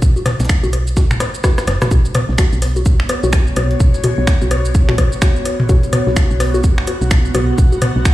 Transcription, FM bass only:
0.02 B1
0.40 B1
0.64 B1
1.67 F#1
1.91 B1
2.29 B1
2.53 B1
3.24 B1
3.57 B1
3.80 B1
4.18 B1
4.42 B1
4.98 B1
5.69 B1
6.07 B1
6.31 B1
7.01 B1
7.35 B1
7.58 B1
7.96 B1

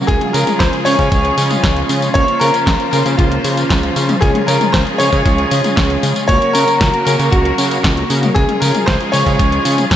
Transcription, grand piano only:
Already playing: F#4
0.07 G#4
0.33 A#4
0.59 C5
0.85 C#5
2.14 C#5
2.40 A#4
2.91 A#4
3.17 F4
4.21 G#4
4.47 A#4
4.72 C5
4.98 C#5
6.28 C#5
6.53 A#4
7.05 A#4
7.31 F#4
8.35 G#4
8.60 A#4
8.86 C5
9.12 C#5

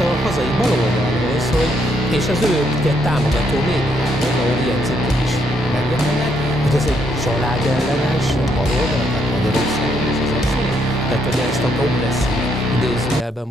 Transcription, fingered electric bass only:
Already playing: C1
0.64 B0
1.53 B0
2.43 D1
3.32 C1
4.20 B0
5.10 B0
5.98 D1
6.88 C1
7.76 C1
8.66 B0
9.55 D1
10.43 C1
11.32 B0
12.22 B0
13.10 D1

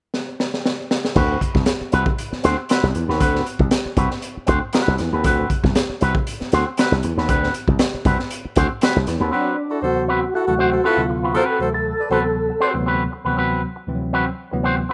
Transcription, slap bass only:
1.16 D2
1.55 C2
1.81 muted slap bass stroke
1.93 C2
2.32 muted slap bass stroke
2.44 D2
2.83 C2
2.95 E2
3.09 D#2
3.21 D2
3.60 C2
3.86 muted slap bass stroke
3.97 C2
4.37 muted slap bass stroke
4.49 D2
4.88 C2
5.00 E2
5.13 D#2
5.25 D2
5.64 C2
5.89 muted slap bass stroke
6.02 C2
6.42 muted slap bass stroke
6.53 D2
6.92 C2
7.04 E2
7.17 D#2
7.29 D2
7.68 C2
7.94 muted slap bass stroke
8.05 C2
8.45 muted slap bass stroke
8.57 D2
8.96 C2
9.07 E2
9.20 D#2

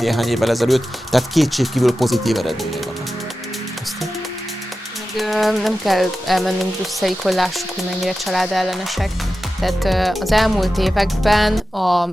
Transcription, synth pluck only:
0.13 F4
0.23 F4
0.37 F4
2.12 C5
2.26 A#4
2.36 A#4
2.60 G#4
2.73 G#4
4.01 F4
4.15 F4
5.90 C5
6.04 A#4
6.14 A#4
6.38 A#4
7.56 F4
7.69 F4
7.79 F4
7.93 F4
9.68 C5
9.82 A#4
9.92 A#4
10.15 G#4
10.29 G#4

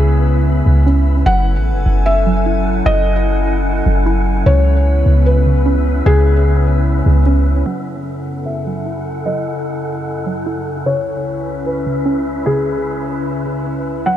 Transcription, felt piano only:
Already playing: G#4
1.26 F#5
2.06 E5
2.86 D#5
4.46 C#5
5.26 B4
6.06 G#4
7.66 F#5
8.46 E5
9.26 D#5
10.86 C#5
11.66 B4
12.46 G#4
14.06 F#5

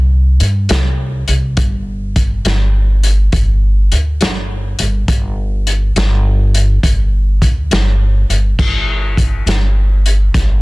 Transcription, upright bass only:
Already playing: C2
0.41 G2
0.70 C2
1.29 C2
1.57 G1
2.46 G1
3.33 G1
3.92 D2
4.21 G1
4.80 G1
5.08 G1
5.96 G1
6.83 G1
7.42 D2
7.71 G1
8.30 G1
8.59 G1
9.46 G1
10.34 G1

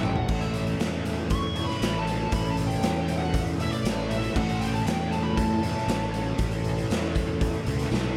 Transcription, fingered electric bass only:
0.05 A1
0.29 A1
0.80 E2
1.82 A1
2.33 A1
2.83 E2
3.84 A1
4.36 A1
4.86 E2
5.88 A1
6.39 A1
6.90 E2
7.67 C#2
7.91 B1

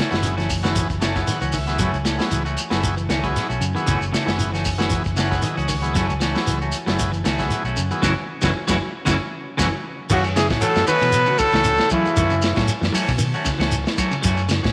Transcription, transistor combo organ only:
0.11 F#3 B3 E4 G#4
0.63 F#3 B3 E4 G#4
1.00 A5
1.15 F#3 B3 E4 G#4
1.28 F#5
1.54 E5
1.67 F#3 B3 E4 G#4
2.18 F#3 B3 E4 G#4
2.70 F#3 B3 E4 G#4
3.24 F#3 B3 E4 G#4
3.75 F#3 B3 E4 G#4
4.26 F#3 B3 E4 G#4
4.78 F#3 B3 E4 G#4
5.17 F#5
5.31 F#3 B3 E4 G#4
5.43 D#5
5.69 C#5
5.82 F#3 B3 E4 G#4
6.34 F#3 B3 E4 G#4
6.87 F#3 B3 E4 G#4
7.39 F#3 B3 E4 G#4
7.91 F#3 B3 E4 G#4
8.02 C#4 E4 F#4
8.43 C#4 E4 F#4
8.67 C#4 E4 F#4
9.06 C#4 E4 F#4
9.59 C#4 E4 F#4

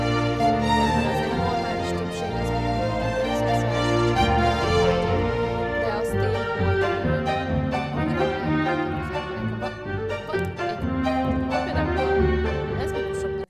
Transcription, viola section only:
Already playing: A#4
0.41 A4
0.87 G4
1.35 F4
2.29 A#4
2.78 C5
3.24 D5
3.71 F4
4.64 A4
5.11 A#4
5.60 D5
5.86 A#4
6.10 G4
6.23 A4
6.34 A#4
6.58 G4
6.82 F4
7.05 C4
7.96 D#4
8.08 F4
8.20 G4
8.42 D#4
8.66 F4
8.90 F#4
9.87 G4
9.98 A4
10.09 A#4
10.33 G4
10.58 F4
10.80 C4
11.73 D#4
11.86 F4
11.96 G4
12.20 F#4
12.44 A4
12.69 G4

